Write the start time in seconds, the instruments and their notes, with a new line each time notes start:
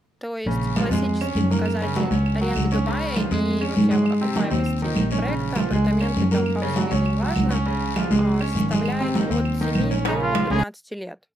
0.46 fingered electric bass A#1, grand piano C#3 C#4, high conga, long guiro
0.62 high conga
0.76 grand piano F3 F4, high conga, short guiro, claves
0.90 fingered electric bass F2, grand piano G#3 G#4, high conga, short guiro
1.06 high conga, long guiro
1.21 grand piano C#4 C#5, high conga, claves
1.35 fingered electric bass F#2, high conga, short guiro
1.51 grand piano A#3 A#4, high conga, short guiro
1.66 high conga, long guiro, claves
1.81 grand piano C#3 C#4, high conga
1.95 grand piano F#3 F#4, high conga, short guiro
2.11 fingered electric bass C#2, grand piano C#4 C#5, high conga, short guiro
2.26 high conga, long guiro, claves
2.41 grand piano F#3 F#4, high conga
2.56 fingered electric bass C#2, high conga, short guiro, claves
2.71 grand piano C#4 C#5, high conga, short guiro
2.86 grand piano C#3 C#4, high conga, long guiro
3.01 high conga
3.16 grand piano F3 F4, high conga, short guiro, claves
3.31 fingered electric bass F2, grand piano G#3 G#4, high conga, short guiro
3.46 high conga, long guiro
3.61 grand piano C#4 C#5, high conga, claves
3.76 fingered electric bass G#2, high conga, short guiro
3.90 grand piano G#3 G#4, high conga, short guiro
4.06 high conga, long guiro, claves
4.21 grand piano C3 C4, high conga
4.36 grand piano D#3 D#4, high conga, short guiro
4.51 fingered electric bass D#2, grand piano C4 C5, high conga, short guiro
4.65 high conga, long guiro, claves
4.81 grand piano D#3 D#4, high conga
4.95 fingered electric bass A#1, high conga, short guiro, claves
5.11 grand piano C#4 C#5, high conga, short guiro
5.25 grand piano C#3 C#4, high conga, long guiro
5.41 high conga
5.56 grand piano F3 F4, high conga, short guiro, claves
5.71 fingered electric bass C#2, grand piano G#3 G#4, high conga, short guiro
5.86 high conga, long guiro
6.01 grand piano C#4 C#5, high conga, claves
6.16 fingered electric bass F#2, high conga, short guiro
6.31 grand piano A#3 A#4, high conga, short guiro
6.46 high conga, long guiro, claves
6.61 grand piano C#3 C#4, high conga
6.76 grand piano F#3 F#4, high conga, short guiro
6.91 fingered electric bass C#2, grand piano C#4 C#5, high conga, short guiro
7.05 high conga, long guiro, claves
7.21 grand piano F#3 F#4, high conga
7.35 fingered electric bass C#2, high conga, short guiro, claves
7.50 grand piano C#4 C#5, short guiro
7.66 grand piano C#3 C#4, high conga, long guiro
7.82 high conga
7.96 grand piano F3 F4, high conga, short guiro, claves
8.10 fingered electric bass C#2, grand piano G#3 G#4, high conga, short guiro
8.26 high conga, long guiro
8.41 grand piano C#4 C#5, high conga, claves
8.55 fingered electric bass G#1, high conga, short guiro
8.70 grand piano G#3 G#4, high conga, short guiro
8.86 high conga, long guiro, claves
9.00 grand piano C3 C4, high conga
9.15 grand piano D#3 D#4, high conga, short guiro
9.30 fingered electric bass D#2, grand piano C4 C5, high conga, short guiro
9.45 high conga, long guiro, claves
9.60 grand piano D#3 D#4, high conga
9.75 fingered electric bass A#1, high conga, short guiro, claves
9.90 grand piano C#4 C#5, high conga, short guiro
10.05 grand piano C#3 C#4 C#5, trumpet D#4, high bongo, high conga, high timbale
10.20 trumpet F4, high bongo, high conga
10.35 grand piano F3 F4 G#4, high bongo, high conga, high timbale, low timbale, claves
10.50 fingered electric bass C#2, grand piano C#3 C#4 C#5, trumpet G#4, high bongo, high conga